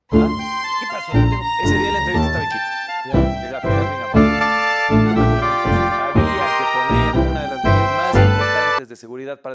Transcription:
0.13 double bass D2, nylon-string guitar D3 A3 D4 F4, bandoneon F5, violin section C6
0.40 bandoneon G5
0.64 bandoneon A5
0.90 bandoneon F5
1.13 double bass A#1, nylon-string guitar D3 G3 D4 F4, bandoneon G5, violin section A#5
1.32 bandoneon C6
1.40 bandoneon A#5
1.63 double bass F1, nylon-string guitar D3 G3 D4 F4
1.88 double bass C#2
2.13 double bass D#2, nylon-string guitar D#3 A#3 D#4 G4, violin section A5, bandoneon A5
2.51 bandoneon G5
2.89 bandoneon F5
3.12 double bass C2, nylon-string guitar C3 E3 G3 C4 E4, bandoneon E5, violin section G5
3.53 bandoneon F5
3.62 double bass G1, nylon-string guitar C3 E3 G3 C4 E4, bandoneon C5 E5 G5
3.72 bandoneon D5
3.81 bandoneon E5
4.14 double bass D2, nylon-string guitar D3 A3 D4 F4, string section A3 D4 F4, bandoneon A4 D5 F5, violin section A5
4.40 bandoneon D5 F5 A5
4.89 double bass A1, nylon-string guitar D3 A3 D4 F4, string section A3 D4 F4, bandoneon F5
5.07 violin section F#5
5.15 double bass A#1, nylon-string guitar D3 G3 D4 F4, string section A#3 D4 G4, bandoneon G4 E5, violin section G5
5.41 bandoneon F4 G4 D5
5.65 double bass F1, nylon-string guitar D3 G3 D4 F4, string section A#3 D4 G4
5.91 bandoneon D5
6.14 double bass D#2, nylon-string guitar D#3 A#3 D#4 G4, string section A#3 D#4 G4, bandoneon G4 A#4 D#5, violin section C6
6.40 bandoneon A#4 D#5 G5
6.65 violin section A#5
6.89 double bass A#1, nylon-string guitar D#3 A#3 D#4 G4, string section A#3 D#4 G4
7.14 double bass C2, nylon-string guitar C3 E3 G3 C4 E4, string section C4 E4 G4, violin section G5
7.64 double bass G1, nylon-string guitar C3 E3 G3 C4 E4, string section C4 E4 G4, bandoneon C5 E5 G5
8.13 double bass G1, nylon-string guitar D3 G3 B3 G4, string section A3 B3 G4, bandoneon A4 B4 F5, violin section A5
8.40 bandoneon D5 A5

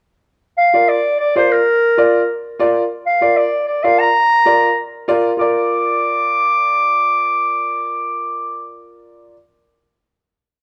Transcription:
0.57 clarinet F5
0.73 upright piano F4 A#4 D5
0.89 clarinet D5
1.20 clarinet D5
1.36 upright piano F4 A#4 D5, clarinet C5
1.51 clarinet A#4
1.97 upright piano F4 A#4 D5
2.59 upright piano F4 A#4 D5
3.06 clarinet F5
3.21 upright piano F4 A#4 D5
3.37 clarinet D5
3.68 clarinet D5
3.83 upright piano F4 A#4 D5, clarinet F5
3.99 clarinet A#5
4.46 upright piano F4 A#4 D5
5.08 upright piano F4 A#4 D5
5.37 upright piano F4 A#4, clarinet D6
5.41 upright piano D5

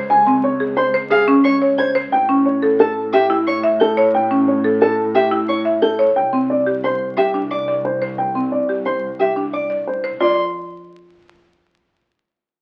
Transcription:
Already playing: double bass section C#2, marimba C5
0.10 grand piano G#5
0.27 marimba C4
0.44 grand piano C#5
0.60 marimba G#4
0.77 grand piano C5, violin C6
0.94 marimba C5
1.10 grand piano G#4, violin F5
1.28 marimba C#4
1.44 grand piano C#5, violin C#6
1.62 marimba C#5
1.78 grand piano C5, violin G#6
1.95 marimba C5
2.12 double bass section A2, grand piano G5
2.29 marimba C#4
2.46 grand piano C#5
2.62 marimba A4
2.79 grand piano A4, violin A5
3.13 grand piano G4, violin E5
3.30 marimba E4
3.47 grand piano C#5, violin C#6
3.64 marimba E5
3.80 grand piano A4, violin G6
3.97 marimba C#5
4.14 grand piano G5
4.31 marimba C#4
4.48 grand piano C#5
4.64 marimba A4
4.81 grand piano A4, violin A5
5.15 grand piano G4, violin E5
5.31 marimba E4
5.48 grand piano C#5, violin C#6
5.65 marimba E5
5.82 grand piano A4, violin G6
5.99 marimba C#5
6.16 double bass section C2, grand piano G5
6.33 marimba C4
6.50 grand piano D5
6.67 marimba G4
6.84 grand piano C5, violin C6
7.17 grand piano G4, violin E5
7.34 marimba D4
7.51 grand piano D5, violin D6
7.68 marimba D5
7.85 grand piano C5
8.02 marimba C5
8.18 grand piano G5
8.35 marimba C4
8.52 grand piano D5
8.69 marimba G4
8.86 grand piano C5, violin C6
9.20 grand piano G4, violin E5
9.36 marimba D4
9.53 grand piano D5, violin D6
9.70 marimba D5
9.87 grand piano C5
10.04 marimba C5
10.20 double bass section F2, marimba F4, grand piano D5, violin C6

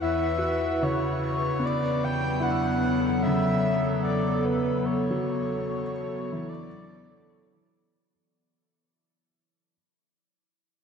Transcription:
Already playing: double bass section E2, ambient pad E4 B4 F#5
0.02 soft synth lead E5
0.38 felt piano F#4
0.82 felt piano C#3, soft synth lead C#5
1.22 soft synth lead C#5
1.59 double bass section E2, felt piano B3, ambient pad B3
1.65 soft synth lead D5
1.97 ambient pad F#3
2.04 soft synth lead G5
2.40 felt piano E4, soft synth lead F#5
2.44 felt piano D4
2.50 felt piano E6
2.62 ambient pad A4
3.23 felt piano C#3, soft synth lead E5
4.03 soft synth lead D5
4.45 soft synth lead B4
4.85 soft synth lead C#5
5.11 felt piano F#3
6.32 felt piano E3
6.49 soft synth lead D5

